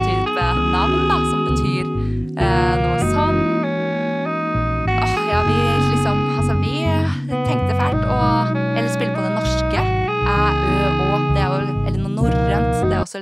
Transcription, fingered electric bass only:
0, 0, Header, 1, 3, 480
1, 0, Start_track
1, 0, Tempo, 612870
1, 437, Time_signature, 4, 2, 24, 8
1, 10207, End_track
2, 0, Start_track
2, 0, Title_t, "Fingered electric bass"
2, 0, Program_c, 0, 33
2, 0, Note_on_c, 0, 32, 73
2, 160, Note_off_c, 0, 32, 0
2, 322, Note_on_c, 0, 35, 76
2, 444, Note_off_c, 0, 35, 0
2, 444, Note_on_c, 0, 37, 89
2, 1011, Note_off_c, 0, 37, 0
2, 1164, Note_on_c, 0, 37, 74
2, 1261, Note_off_c, 0, 37, 0
2, 1278, Note_on_c, 0, 49, 78
2, 1378, Note_off_c, 0, 49, 0
2, 1524, Note_on_c, 0, 32, 72
2, 1722, Note_off_c, 0, 32, 0
2, 1878, Note_on_c, 0, 37, 78
2, 2278, Note_off_c, 0, 37, 0
2, 2360, Note_on_c, 0, 30, 83
2, 2659, Note_off_c, 0, 30, 0
2, 3560, Note_on_c, 0, 34, 62
2, 3759, Note_off_c, 0, 34, 0
2, 3801, Note_on_c, 0, 32, 73
2, 4000, Note_off_c, 0, 32, 0
2, 4166, Note_on_c, 0, 28, 69
2, 4263, Note_off_c, 0, 28, 0
2, 4280, Note_on_c, 0, 30, 76
2, 4849, Note_off_c, 0, 30, 0
2, 5000, Note_on_c, 0, 30, 75
2, 5099, Note_off_c, 0, 30, 0
2, 5120, Note_on_c, 0, 42, 75
2, 5219, Note_off_c, 0, 42, 0
2, 5365, Note_on_c, 0, 42, 67
2, 5562, Note_off_c, 0, 42, 0
2, 5843, Note_on_c, 0, 46, 67
2, 5941, Note_off_c, 0, 46, 0
2, 5962, Note_on_c, 0, 42, 79
2, 6160, Note_off_c, 0, 42, 0
2, 6198, Note_on_c, 0, 32, 82
2, 6498, Note_off_c, 0, 32, 0
2, 7400, Note_on_c, 0, 35, 71
2, 7598, Note_off_c, 0, 35, 0
2, 7639, Note_on_c, 0, 32, 79
2, 7838, Note_off_c, 0, 32, 0
2, 8001, Note_on_c, 0, 35, 73
2, 8118, Note_off_c, 0, 35, 0
2, 8118, Note_on_c, 0, 37, 82
2, 8687, Note_off_c, 0, 37, 0
2, 8841, Note_on_c, 0, 37, 75
2, 8939, Note_off_c, 0, 37, 0
2, 8962, Note_on_c, 0, 49, 75
2, 9059, Note_off_c, 0, 49, 0
2, 9203, Note_on_c, 0, 32, 72
2, 9400, Note_off_c, 0, 32, 0
2, 9562, Note_on_c, 0, 37, 76
2, 9959, Note_off_c, 0, 37, 0
2, 10035, Note_on_c, 0, 30, 89
2, 10207, Note_off_c, 0, 30, 0
2, 10207, End_track
3, 0, Start_track
3, 0, Title_t, "Muted fingered electric bass strokes"
3, 1406, Note_on_c, 9, 29, 43
3, 1484, Note_off_c, 9, 29, 0
3, 5243, Note_on_c, 9, 29, 41
3, 5321, Note_off_c, 9, 29, 0
3, 5726, Note_on_c, 9, 29, 37
3, 5804, Note_off_c, 9, 29, 0
3, 9082, Note_on_c, 9, 29, 41
3, 9160, Note_off_c, 9, 29, 0
3, 10207, End_track
0, 0, End_of_file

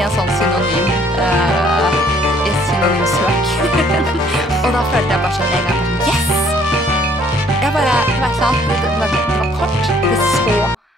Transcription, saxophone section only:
0, 0, Header, 1, 2, 480
1, 0, Start_track
1, 0, Key_signature, -2, "minor"
1, 0, Tempo, 300300
1, 671, Time_signature, 4, 2, 24, 8
1, 17176, End_track
2, 0, Start_track
2, 0, Title_t, "Saxophone section"
2, 0, Program_c, 0, 65
2, 651, Note_on_c, 0, 53, 98
2, 1375, Note_off_c, 0, 53, 0
2, 1870, Note_on_c, 0, 51, 78
2, 1998, Note_off_c, 0, 51, 0
2, 2111, Note_on_c, 0, 53, 82
2, 2492, Note_off_c, 0, 53, 0
2, 2841, Note_on_c, 0, 50, 85
2, 3220, Note_off_c, 0, 50, 0
2, 3566, Note_on_c, 0, 50, 94
2, 3818, Note_off_c, 0, 50, 0
2, 4039, Note_on_c, 0, 50, 79
2, 4293, Note_off_c, 0, 50, 0
2, 4512, Note_on_c, 0, 53, 107
2, 5230, Note_off_c, 0, 53, 0
2, 5718, Note_on_c, 0, 51, 80
2, 5846, Note_off_c, 0, 51, 0
2, 5960, Note_on_c, 0, 53, 87
2, 6340, Note_off_c, 0, 53, 0
2, 6690, Note_on_c, 0, 50, 80
2, 7067, Note_off_c, 0, 50, 0
2, 7411, Note_on_c, 0, 50, 89
2, 7662, Note_off_c, 0, 50, 0
2, 7877, Note_on_c, 0, 50, 83
2, 8131, Note_off_c, 0, 50, 0
2, 16031, Note_on_c, 0, 53, 101
2, 16741, Note_off_c, 0, 53, 0
2, 17176, End_track
0, 0, End_of_file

